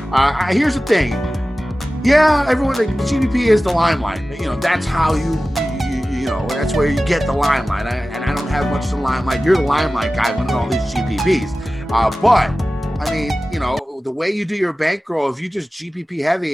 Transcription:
Already playing: C#3 F#3 A3 F#4
0.17 F#1, kick, closed hi-hat
0.41 F#2, closed hi-hat
0.64 C#4 F#4 A4 C#5, kick, closed hi-hat
0.77 F#1
0.87 clap, closed hi-hat
1.00 F#1
1.11 B1 D3 B3 D4 F#4 B4 D5, open hi-hat
1.23 A#1
1.34 B1, kick, closed hi-hat
1.58 B1, closed hi-hat
1.71 kick
1.81 C#2, clap, closed hi-hat
2.05 B1, kick, closed hi-hat
2.28 B2, kick, closed hi-hat
2.51 D4 F#4 B4 D5, kick, closed hi-hat
2.64 B1
2.75 clap, closed hi-hat
2.88 B1
2.98 C#2 C#3 E3 G#3 C#4 E4 G#4 C#5, open hi-hat
3.11 C2
3.22 C#2, kick, closed hi-hat
3.45 C#2, closed hi-hat
3.58 kick
3.69 B1, clap, closed hi-hat
3.92 C#2, kick, closed hi-hat
4.16 C#3, kick, closed hi-hat
4.39 C#4 E4 G#4 C#5, kick, closed hi-hat
4.52 C#2
4.62 clap, closed hi-hat
4.75 F#2
4.86 E1, open hi-hat
4.99 F1
5.09 F#1 C#3 F#3 A3 C#4 F#4 A4 C#5, kick, closed hi-hat, crash
5.33 F#1, closed hi-hat
5.46 kick
5.56 A1 E5, clap, closed hi-hat
5.69 closed hi-hat
5.80 F#1 F#5, kick, closed hi-hat
5.92 closed hi-hat
6.03 F#2, kick, closed hi-hat
6.27 A3 C#4 F#4 A4 C#5 D5, kick, closed hi-hat
6.39 F#1
6.50 E5, clap, closed hi-hat
6.63 F#1
6.74 E1 D5, open hi-hat
6.86 F1
6.97 F#1 A3 C#4 F#4 A4 C#5, kick, closed hi-hat
7.20 F#1 C#5, closed hi-hat
7.33 kick
7.44 A1 E5, clap, closed hi-hat
7.56 closed hi-hat
7.67 F#1, kick, closed hi-hat
7.80 closed hi-hat
7.91 F#2, kick, closed hi-hat
8.14 A3 C#4 F#4 A4 C#5, closed hi-hat
8.27 F#1
8.37 clap, closed hi-hat
8.50 F#1
8.61 B1 D3 B3 D4 F#4 B4 D5, open hi-hat
8.74 A#1
8.85 B1, kick, closed hi-hat
9.08 B1, closed hi-hat
9.21 kick
9.31 C#2 E5, clap, closed hi-hat
9.44 closed hi-hat
9.55 B1 F#5, kick, closed hi-hat
9.67 closed hi-hat
9.78 B2 E5, kick, closed hi-hat
10.02 B3 D4 F#4 B4 D5, kick, closed hi-hat
10.14 B1
10.25 E5, clap, closed hi-hat
10.38 B1
10.48 C#2 C#3 E3 G#3 C#4 E4 G#4 C#5 F#5, open hi-hat
10.61 C2
10.72 C#2 E5, kick, closed hi-hat
10.95 C#2 F#5, closed hi-hat
11.08 kick
11.19 B1 G#5, clap, closed hi-hat
11.31 closed hi-hat
11.42 C#2, kick, closed hi-hat
11.55 closed hi-hat
11.66 C#3, kick, closed hi-hat
11.89 G#3 C#4 E4 G#4 C#5, kick, closed hi-hat
12.01 C#2
12.12 clap, closed hi-hat
12.25 F#2
12.36 E1, open hi-hat
12.48 F1
12.59 F#1 F#3 A3 C#4 F#4 A4 C#5, kick, closed hi-hat
12.83 F#1, closed hi-hat
12.96 kick
13.06 A1 E5, clap, closed hi-hat
13.19 closed hi-hat
13.30 F#1 F#5, kick, closed hi-hat
13.42 closed hi-hat
13.53 F#2, kick, closed hi-hat

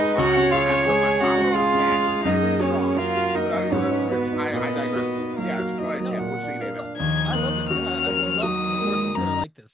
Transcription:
Already playing: G#2 G#3 D#4 B4 D#5
0.00 G#4
0.17 C#2 F#4 C#5 F#5
0.36 C#4
0.51 F4 G#4 F5
0.69 C#4
0.85 G#3 G#4 G#5
1.03 G#4
1.20 C#4 F#4 F#5
1.37 G#3
1.54 F4 G#4 F5
1.72 C#4
1.90 G#3
2.07 G#4
2.25 F#2 D#4 D#5
2.43 A#3
2.60 C#4 F#4 C#5
2.78 A#3
2.96 F#3 F4 A#4 F5
3.16 F#4
3.34 A#3 D#4 D#5
3.53 F#3
3.72 G#2 C#4 B4 C#5
3.91 D#4
4.10 B3 F#4 B4
4.32 D#4
4.52 A#2 B3 B4 D#5
4.75 D#4
4.96 F#4
5.18 D#4
5.36 F#3 A#3 A#4 F5
5.59 F#4
5.78 D#4 D#5
6.00 F#3
6.18 A#2 F#5
6.42 D4
6.61 A#4 F5
6.81 D4
6.97 D#2 F3 D#4 G#6
7.33 A#3 F#6
7.69 D#3 C#4 F#4 F6
8.07 F3 A#4
8.43 F#3 D#4 F#4 D#6
8.81 G#3 A#3
9.15 F#2 F#3 D#4 A#5

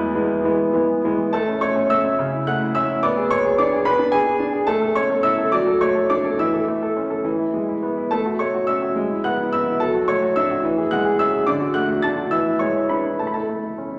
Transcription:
Already playing: E2 E3 G#3 B3 E4 B4
0.14 E3 G#3 B3
0.44 E3 G#3 B3
0.73 E3 G#3 B3
1.04 E3 G#3 B3
1.33 A3 A4 A5
1.48 C#4
1.61 A3 C#5 C#6
1.76 C#4
1.90 A3 E5 E6
2.05 C#4
2.19 C#3
2.33 E4
2.47 A3 F#5 F#6
2.61 E4
2.75 C#4 E5 E6
2.90 E4
3.03 B3 D5 D6
3.17 G#4
3.31 B3 C#5 C#6
3.45 G#4
3.58 D4 D5 D6
3.73 G#4
3.85 B3 B4 B5
3.99 D4
4.12 B3 G#4 G#5
4.26 G#4
4.40 D4
4.53 G#4
4.67 A3 A4 A5
4.82 A4
4.95 C#4 C#5 C#6
5.10 A4
5.23 E4 E5 E6
5.38 A4
5.52 F#3 D5 D6
5.67 A4
5.81 A3 C#5 C#6
5.95 A4
6.10 D4 D5 D6
6.24 A4
6.39 E3 E5 E6
6.53 A4
6.68 A3
6.83 A4
6.96 C#4
7.10 A4
7.24 E3
7.39 E4
7.54 G#3
7.69 E4
7.83 B3
7.97 E4
8.11 A3 A4 A5
8.26 F#4
8.39 A3 C#5 C#6
8.54 F#4
8.67 C#4 E5 E6
8.82 F#4
8.96 G#3
9.10 E4
9.24 B3 F#5 F#6
9.39 E4
9.53 B3 E5 E6
9.66 E4
9.80 F#3 A4 A5
9.94 F#4
10.08 A3 C#5 C#6
10.22 F#4
10.36 D4 E5 E6
10.51 F#4
10.64 E3
10.78 G#4
10.91 G#3 F#5 F#6
11.05 G#4
11.19 C#4 E5 E6
11.33 G#4
11.47 D3 D5 D6
11.60 F#4
11.74 A3 F#5 F#6
11.89 F#4
12.02 D4 A5 A6
12.17 F#4
12.31 E3 E5 E6
12.46 E4
12.59 G#3 C#5 C#6
12.74 E4
12.89 D4 B4 B5
13.04 E4
13.19 A3 A5
13.27 B5
13.34 E4 A4 A5
13.49 A3
13.64 E4
13.78 C#4
13.93 E4

